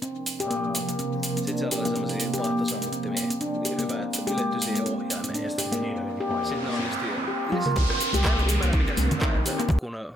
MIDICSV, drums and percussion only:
0, 0, Header, 1, 2, 480
1, 0, Start_track
1, 0, Tempo, 483871
1, 22, Time_signature, 4, 2, 24, 8
1, 9710, End_track
2, 0, Start_track
2, 0, Title_t, "Drums"
2, 23, Note_on_c, 9, 42, 42
2, 27, Note_on_c, 9, 82, 36
2, 122, Note_off_c, 9, 42, 0
2, 127, Note_off_c, 9, 82, 0
2, 261, Note_on_c, 9, 46, 81
2, 266, Note_on_c, 9, 82, 87
2, 360, Note_off_c, 9, 46, 0
2, 365, Note_off_c, 9, 82, 0
2, 397, Note_on_c, 9, 42, 52
2, 402, Note_on_c, 9, 82, 49
2, 496, Note_off_c, 9, 42, 0
2, 501, Note_off_c, 9, 82, 0
2, 503, Note_on_c, 9, 42, 44
2, 508, Note_on_c, 9, 82, 36
2, 602, Note_off_c, 9, 42, 0
2, 607, Note_off_c, 9, 82, 0
2, 742, Note_on_c, 9, 46, 80
2, 747, Note_on_c, 9, 82, 90
2, 841, Note_off_c, 9, 46, 0
2, 846, Note_off_c, 9, 82, 0
2, 879, Note_on_c, 9, 42, 52
2, 884, Note_on_c, 9, 82, 50
2, 978, Note_off_c, 9, 42, 0
2, 982, Note_on_c, 9, 42, 40
2, 983, Note_off_c, 9, 82, 0
2, 987, Note_on_c, 9, 82, 36
2, 1081, Note_off_c, 9, 42, 0
2, 1086, Note_off_c, 9, 82, 0
2, 1222, Note_on_c, 9, 46, 79
2, 1227, Note_on_c, 9, 82, 85
2, 1321, Note_off_c, 9, 46, 0
2, 1326, Note_off_c, 9, 82, 0
2, 1358, Note_on_c, 9, 42, 53
2, 1363, Note_on_c, 9, 82, 50
2, 1458, Note_off_c, 9, 42, 0
2, 1461, Note_on_c, 9, 42, 43
2, 1463, Note_off_c, 9, 82, 0
2, 1465, Note_on_c, 9, 82, 38
2, 1560, Note_off_c, 9, 42, 0
2, 1565, Note_off_c, 9, 82, 0
2, 1699, Note_on_c, 9, 46, 83
2, 1704, Note_on_c, 9, 82, 84
2, 1798, Note_off_c, 9, 46, 0
2, 1803, Note_off_c, 9, 82, 0
2, 1837, Note_on_c, 9, 42, 53
2, 1842, Note_on_c, 9, 82, 49
2, 1936, Note_off_c, 9, 42, 0
2, 1940, Note_on_c, 9, 42, 44
2, 1941, Note_off_c, 9, 82, 0
2, 1945, Note_on_c, 9, 82, 36
2, 2039, Note_off_c, 9, 42, 0
2, 2044, Note_off_c, 9, 82, 0
2, 2077, Note_on_c, 9, 46, 46
2, 2176, Note_off_c, 9, 46, 0
2, 2179, Note_on_c, 9, 46, 85
2, 2184, Note_on_c, 9, 82, 87
2, 2278, Note_off_c, 9, 46, 0
2, 2283, Note_off_c, 9, 82, 0
2, 2317, Note_on_c, 9, 42, 54
2, 2321, Note_on_c, 9, 82, 48
2, 2416, Note_off_c, 9, 42, 0
2, 2421, Note_off_c, 9, 82, 0
2, 2422, Note_on_c, 9, 42, 43
2, 2427, Note_on_c, 9, 82, 35
2, 2521, Note_off_c, 9, 42, 0
2, 2526, Note_off_c, 9, 82, 0
2, 2661, Note_on_c, 9, 46, 86
2, 2666, Note_on_c, 9, 82, 86
2, 2760, Note_off_c, 9, 46, 0
2, 2765, Note_off_c, 9, 82, 0
2, 2797, Note_on_c, 9, 42, 53
2, 2802, Note_on_c, 9, 82, 47
2, 2897, Note_off_c, 9, 42, 0
2, 2902, Note_off_c, 9, 82, 0
2, 2902, Note_on_c, 9, 42, 43
2, 2907, Note_on_c, 9, 82, 35
2, 3001, Note_off_c, 9, 42, 0
2, 3006, Note_off_c, 9, 82, 0
2, 3142, Note_on_c, 9, 46, 81
2, 3147, Note_on_c, 9, 82, 79
2, 3241, Note_off_c, 9, 46, 0
2, 3246, Note_off_c, 9, 82, 0
2, 3278, Note_on_c, 9, 42, 56
2, 3283, Note_on_c, 9, 82, 48
2, 3377, Note_off_c, 9, 42, 0
2, 3380, Note_on_c, 9, 42, 45
2, 3382, Note_off_c, 9, 82, 0
2, 3385, Note_on_c, 9, 82, 36
2, 3480, Note_off_c, 9, 42, 0
2, 3485, Note_off_c, 9, 82, 0
2, 3621, Note_on_c, 9, 46, 85
2, 3626, Note_on_c, 9, 82, 83
2, 3720, Note_off_c, 9, 46, 0
2, 3725, Note_off_c, 9, 82, 0
2, 3757, Note_on_c, 9, 42, 56
2, 3762, Note_on_c, 9, 82, 48
2, 3856, Note_off_c, 9, 42, 0
2, 3861, Note_off_c, 9, 82, 0
2, 3863, Note_on_c, 9, 42, 43
2, 3868, Note_on_c, 9, 82, 35
2, 3962, Note_off_c, 9, 42, 0
2, 3967, Note_off_c, 9, 82, 0
2, 4101, Note_on_c, 9, 46, 91
2, 4106, Note_on_c, 9, 82, 85
2, 4200, Note_off_c, 9, 46, 0
2, 4205, Note_off_c, 9, 82, 0
2, 4239, Note_on_c, 9, 42, 56
2, 4244, Note_on_c, 9, 82, 48
2, 4338, Note_off_c, 9, 42, 0
2, 4342, Note_on_c, 9, 42, 43
2, 4343, Note_off_c, 9, 82, 0
2, 4347, Note_on_c, 9, 82, 34
2, 4441, Note_off_c, 9, 42, 0
2, 4446, Note_off_c, 9, 82, 0
2, 4581, Note_on_c, 9, 46, 91
2, 4585, Note_on_c, 9, 82, 82
2, 4680, Note_off_c, 9, 46, 0
2, 4685, Note_off_c, 9, 82, 0
2, 4716, Note_on_c, 9, 42, 53
2, 4721, Note_on_c, 9, 82, 49
2, 4816, Note_off_c, 9, 42, 0
2, 4820, Note_off_c, 9, 82, 0
2, 4821, Note_on_c, 9, 42, 43
2, 4826, Note_on_c, 9, 82, 34
2, 4920, Note_off_c, 9, 42, 0
2, 4925, Note_off_c, 9, 82, 0
2, 5061, Note_on_c, 9, 46, 85
2, 5066, Note_on_c, 9, 82, 84
2, 5160, Note_off_c, 9, 46, 0
2, 5165, Note_off_c, 9, 82, 0
2, 5197, Note_on_c, 9, 42, 57
2, 5202, Note_on_c, 9, 82, 50
2, 5296, Note_off_c, 9, 42, 0
2, 5301, Note_off_c, 9, 82, 0
2, 5301, Note_on_c, 9, 42, 43
2, 5306, Note_on_c, 9, 82, 36
2, 5401, Note_off_c, 9, 42, 0
2, 5406, Note_off_c, 9, 82, 0
2, 5540, Note_on_c, 9, 46, 89
2, 5545, Note_on_c, 9, 82, 83
2, 5640, Note_off_c, 9, 46, 0
2, 5644, Note_off_c, 9, 82, 0
2, 5679, Note_on_c, 9, 42, 58
2, 5684, Note_on_c, 9, 82, 47
2, 5778, Note_off_c, 9, 42, 0
2, 5783, Note_off_c, 9, 82, 0
2, 7462, Note_on_c, 9, 48, 59
2, 7561, Note_off_c, 9, 48, 0
2, 7598, Note_on_c, 9, 47, 69
2, 7697, Note_off_c, 9, 47, 0
2, 7697, Note_on_c, 9, 64, 116
2, 7700, Note_on_c, 9, 42, 46
2, 7703, Note_on_c, 9, 36, 123
2, 7705, Note_on_c, 9, 82, 55
2, 7796, Note_off_c, 9, 64, 0
2, 7800, Note_off_c, 9, 42, 0
2, 7802, Note_off_c, 9, 36, 0
2, 7805, Note_off_c, 9, 82, 0
2, 7838, Note_on_c, 9, 37, 65
2, 7937, Note_off_c, 9, 37, 0
2, 7940, Note_on_c, 9, 46, 93
2, 7945, Note_on_c, 9, 82, 95
2, 8040, Note_off_c, 9, 46, 0
2, 8045, Note_off_c, 9, 82, 0
2, 8066, Note_on_c, 9, 63, 88
2, 8077, Note_on_c, 9, 42, 55
2, 8082, Note_on_c, 9, 82, 39
2, 8165, Note_off_c, 9, 63, 0
2, 8176, Note_off_c, 9, 42, 0
2, 8179, Note_on_c, 9, 63, 105
2, 8181, Note_off_c, 9, 82, 0
2, 8181, Note_on_c, 9, 37, 116
2, 8181, Note_on_c, 9, 39, 96
2, 8181, Note_on_c, 9, 42, 45
2, 8183, Note_on_c, 9, 36, 116
2, 8186, Note_on_c, 9, 82, 54
2, 8278, Note_off_c, 9, 63, 0
2, 8280, Note_off_c, 9, 37, 0
2, 8280, Note_off_c, 9, 39, 0
2, 8280, Note_off_c, 9, 42, 0
2, 8282, Note_off_c, 9, 36, 0
2, 8285, Note_off_c, 9, 82, 0
2, 8321, Note_on_c, 9, 82, 36
2, 8420, Note_off_c, 9, 82, 0
2, 8420, Note_on_c, 9, 46, 96
2, 8424, Note_on_c, 9, 82, 94
2, 8519, Note_off_c, 9, 46, 0
2, 8524, Note_off_c, 9, 82, 0
2, 8557, Note_on_c, 9, 42, 56
2, 8562, Note_on_c, 9, 82, 39
2, 8656, Note_off_c, 9, 42, 0
2, 8660, Note_on_c, 9, 42, 43
2, 8661, Note_off_c, 9, 82, 0
2, 8664, Note_on_c, 9, 36, 121
2, 8665, Note_on_c, 9, 82, 53
2, 8759, Note_off_c, 9, 42, 0
2, 8763, Note_off_c, 9, 36, 0
2, 8764, Note_off_c, 9, 82, 0
2, 8802, Note_on_c, 9, 82, 36
2, 8901, Note_off_c, 9, 82, 0
2, 8901, Note_on_c, 9, 46, 94
2, 8901, Note_on_c, 9, 63, 101
2, 8906, Note_on_c, 9, 82, 95
2, 9000, Note_off_c, 9, 46, 0
2, 9000, Note_off_c, 9, 63, 0
2, 9005, Note_off_c, 9, 82, 0
2, 9039, Note_on_c, 9, 42, 58
2, 9043, Note_on_c, 9, 64, 94
2, 9044, Note_on_c, 9, 82, 41
2, 9138, Note_off_c, 9, 42, 0
2, 9141, Note_on_c, 9, 37, 110
2, 9141, Note_on_c, 9, 39, 98
2, 9141, Note_on_c, 9, 42, 45
2, 9142, Note_off_c, 9, 64, 0
2, 9143, Note_off_c, 9, 82, 0
2, 9143, Note_on_c, 9, 36, 118
2, 9146, Note_on_c, 9, 82, 51
2, 9241, Note_off_c, 9, 37, 0
2, 9241, Note_off_c, 9, 39, 0
2, 9241, Note_off_c, 9, 42, 0
2, 9242, Note_off_c, 9, 36, 0
2, 9246, Note_off_c, 9, 82, 0
2, 9382, Note_on_c, 9, 46, 97
2, 9387, Note_on_c, 9, 82, 92
2, 9481, Note_off_c, 9, 46, 0
2, 9486, Note_off_c, 9, 82, 0
2, 9518, Note_on_c, 9, 42, 55
2, 9523, Note_on_c, 9, 82, 39
2, 9609, Note_on_c, 9, 64, 117
2, 9617, Note_off_c, 9, 42, 0
2, 9622, Note_off_c, 9, 82, 0
2, 9622, Note_on_c, 9, 42, 44
2, 9623, Note_on_c, 9, 36, 126
2, 9627, Note_on_c, 9, 82, 55
2, 9708, Note_off_c, 9, 64, 0
2, 9710, Note_off_c, 9, 36, 0
2, 9710, Note_off_c, 9, 42, 0
2, 9710, Note_off_c, 9, 82, 0
2, 9710, End_track
0, 0, End_of_file